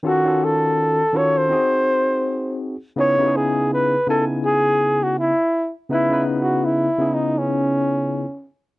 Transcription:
0.03 0.22 D#3 medium
0.03 0.22 C#4 medium
0.03 0.23 F4 medium
0.03 0.23 F#4 medium
0.03 0.24 A4 medium
0.08 0.46 F#4 medium
0.24 1.01 D#3 medium
0.24 1.02 C#4 medium
0.24 1.02 F4 medium
0.24 1.02 F#4 medium
0.24 1.03 A4 medium
0.44 1.18 A4 medium
1.13 1.51 D#3 medium
1.13 1.51 C#4 medium
1.13 1.52 F4 medium
1.13 1.50 F#4 medium
1.13 1.52 A4 medium
1.17 1.39 C#5 medium
1.38 2.62 C5 loud
1.49 2.75 C4 medium
1.49 2.75 D#4 medium
1.49 2.76 F#4 medium
1.49 2.76 G#4 medium
2.96 3.15 C#3 medium
2.96 3.15 B3 medium
2.96 3.16 D#4 medium
2.96 3.16 E4 medium
2.96 3.16 G#4 medium
2.96 3.38 C#5 loud
3.18 3.94 C#3 medium
3.18 3.95 B3 medium
3.18 3.95 D#4 medium
3.18 3.96 E4 medium
3.18 3.26 G4 medium
3.28 3.99 G#4 medium
3.36 3.72 G#4 medium
3.73 4.06 B4 loud
4.07 5.31 C#3 medium
4.07 5.32 B3 medium
4.07 5.32 D#4 medium
4.07 5.33 E4 medium
4.07 4.25 A4 medium
4.07 5.33 G#5 medium
4.46 5.05 G#4 loud
5.03 5.18 F#4 medium
5.19 5.72 E4 medium
5.89 6.08 C#3 medium
5.89 6.08 B3 medium
5.89 6.09 D#4 medium
5.89 6.09 E4 medium
5.89 6.26 E4 loud
5.89 6.09 B4 medium
6.10 6.87 C#3 medium
6.10 6.87 B3 medium
6.10 6.88 D#4 medium
6.10 6.88 E4 medium
6.10 6.88 B4 medium
6.41 6.67 F#4 medium
6.65 7.16 E4 medium
6.98 8.23 C#3 medium
6.98 8.24 B3 medium
6.98 8.24 D#4 medium
6.98 8.25 E4 medium
6.98 8.25 G#4 medium
7.14 7.40 D#4 medium
7.38 8.47 C#4 medium

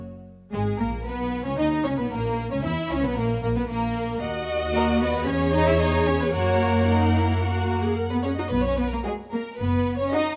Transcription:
0.52 0.78 G#1 soft
0.52 0.78 G#3 soft
0.52 0.60 G#3 soft
0.52 0.61 G#3 soft
0.52 0.77 G#4 soft
0.78 1.06 A#1 soft
0.78 0.87 A#3 soft
0.78 1.05 A#3 soft
0.78 0.87 A#3 soft
0.78 1.06 A#4 soft
1.05 1.46 B1 soft
1.05 1.45 B3 medium
1.05 1.45 B3 soft
1.05 1.44 B4 soft
1.44 1.59 C#2 soft
1.44 1.58 C#4 soft
1.44 1.59 C#4 soft
1.44 1.58 C#5 soft
1.58 1.85 D#2 soft
1.58 1.85 D#4 medium
1.58 1.66 D#4 medium
1.58 1.86 D#4 soft
1.58 1.66 D#5 soft
1.84 1.98 C#2 soft
1.84 1.98 C#4 soft
1.84 1.99 C#4 soft
1.84 1.90 C#5 soft
1.98 2.12 B1 soft
1.98 2.12 B3 soft
1.98 2.04 B3 soft
1.98 2.12 B3 soft
1.98 2.03 B4 soft
2.10 2.51 A#1 soft
2.10 2.50 A#3 medium
2.10 2.51 A#3 soft
2.10 2.52 A#3 medium
2.10 2.50 A#4 soft
2.51 2.57 C#2 soft
2.51 2.64 C#4 soft
2.51 2.65 C#4 soft
2.51 2.57 C#4 medium
2.51 2.57 C#5 soft
2.64 2.72 E2 medium
2.64 2.90 E4 soft
2.64 2.72 E4 medium
2.64 2.90 E4 soft
2.64 2.90 E5 soft
2.89 3.04 C#2 soft
2.89 3.03 C#4 medium
2.89 3.04 C#4 soft
2.89 3.04 C#4 medium
2.89 3.04 C#5 medium
3.03 3.17 B1 soft
3.03 3.17 B3 soft
3.03 3.18 B3 medium
3.03 3.17 B4 soft
3.16 3.42 A#1 medium
3.16 3.41 A#3 medium
3.16 3.26 A#3 medium
3.16 3.41 A#4 medium
3.42 3.56 A#1 medium
3.42 3.48 A#3 soft
3.42 3.49 A#3 medium
3.42 3.57 A#3 soft
3.42 3.56 A#4 soft
3.55 3.70 B1 soft
3.55 3.61 B3 soft
3.55 3.70 B3 medium
3.55 3.70 B3 soft
3.55 3.62 B4 soft
3.67 4.21 A#1 soft
3.67 4.20 A#3 medium
3.67 4.21 A#3 medium
3.67 4.22 A#3 soft
3.67 4.21 A#4 medium
4.21 5.23 D#2 soft
4.21 5.23 F#4 medium
4.21 5.23 D#5 medium
4.21 5.23 F#5 soft
4.75 4.99 A#3 medium
4.75 4.83 A#4 medium
5.01 5.27 B3 medium
5.01 5.27 B4 medium
5.27 6.34 E2 medium
5.27 5.53 C#4 medium
5.27 6.34 G#4 medium
5.27 6.34 C#5 medium
5.27 5.54 C#5 medium
5.53 5.66 D#4 medium
5.53 5.67 D#5 medium
5.66 5.80 E4 medium
5.66 5.80 E5 medium
5.80 6.06 D#4 medium
5.80 5.88 D#5 medium
6.07 6.21 C#4 medium
6.07 6.20 C#5 medium
6.20 6.35 B3 soft
6.20 6.34 B4 soft
6.33 8.32 F#2 soft
6.33 7.94 A#3 medium
6.33 6.83 F#4 soft
6.33 7.94 A#4 medium
6.33 6.82 C#5 medium
6.33 8.27 F#5 soft
6.88 7.13 D#4 medium
7.15 7.42 E4 soft
7.42 7.83 F#4 soft
7.84 7.97 G#4 soft
7.96 8.04 A#4 soft
8.11 8.24 B3 soft
8.11 8.16 B4 soft
8.23 8.30 C#4 soft
8.23 8.30 G#4 soft
8.23 8.29 C#5 medium
8.37 8.44 D#4 soft
8.37 8.44 F#4 soft
8.37 8.51 D#5 soft
8.51 8.95 B1 medium
8.51 8.65 B3 medium
8.51 8.65 B4 medium
8.65 8.79 C#4 medium
8.65 8.79 C#5 soft
8.79 8.84 B3 medium
8.79 8.92 B4 soft
8.92 8.98 A#3 medium
8.92 9.06 A#4 soft
9.05 9.14 G#3 soft
9.05 9.46 F#4 soft
9.05 9.13 G#4 soft
9.05 9.46 D#5 soft
9.05 9.46 F#5 soft
9.32 9.41 A#3 soft
9.32 9.59 A#4 soft
9.58 10.02 F#1 medium
9.58 9.99 B3 medium
9.58 9.98 B4 soft
9.98 10.14 C#4 medium
9.98 10.12 C#5 soft
10.12 10.36 D#4 medium
10.12 10.36 F#4 medium
10.12 10.36 D#5 soft
10.12 10.36 D#5 medium
10.12 10.36 F#5 medium

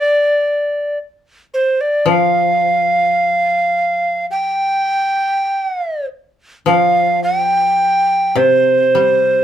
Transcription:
0.00 0.99 D5 loud
1.54 1.82 C5 medium
1.81 2.08 D5 medium
2.06 5.44 F3 medium
2.06 4.26 F5 medium
4.31 6.06 G5 medium
6.66 9.44 F3 medium
6.66 7.20 F5 medium
7.23 8.38 G5 loud
8.36 9.44 C3 medium
8.36 9.44 C5 medium
8.95 9.44 G3 soft

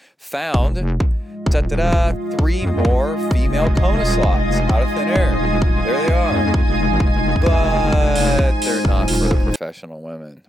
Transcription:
0.54 0.99 F1 medium
0.54 9.56 G#3 medium
0.54 4.20 F4 medium
0.54 9.56 F4 medium
0.54 7.88 D#5 medium
0.54 kick loud
0.82 9.13 D#5 medium
1.00 kick loud
1.30 9.56 G#5 medium
1.46 1.68 D#1 medium
1.46 kick loud
1.69 2.14 D#1 medium
1.93 kick loud
2.39 kick loud
2.62 2.95 F2 medium
2.85 kick loud
3.31 kick loud
3.44 3.88 F1 medium
3.67 kick medium
3.77 kick loud
3.90 3.98 F1 medium
4.00 4.22 D#1 medium
4.23 4.68 F1 medium
4.23 9.56 D#4 medium
4.23 kick loud
4.69 kick loud
5.16 5.37 D#1 medium
5.16 kick loud
5.39 5.83 D#1 medium
5.62 kick loud
6.08 kick loud
6.31 6.65 F2 medium
6.54 kick loud
6.67 6.88 F1 medium
6.90 6.99 G#1 medium
7.00 7.34 F1 medium
7.00 kick loud
7.36 7.57 F2 medium
7.36 kick medium
7.46 kick loud
7.59 7.80 F1 medium
7.82 7.91 F1 loud
7.92 8.37 F1 medium
7.92 9.56 D#4 medium
7.92 9.56 C5 medium
7.92 kick loud
8.16 open hi-hat medium
8.39 9.56 C5 medium
8.39 kick loud
8.62 open hi-hat loud
8.85 9.06 D#1 medium
8.85 kick loud
9.08 9.52 D#1 loud
9.08 9.27 F4 medium
9.08 open hi-hat loud
9.31 kick loud

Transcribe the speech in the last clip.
found ta da three more female Kona slots out of thin air. There they are. But they're not for the professional women.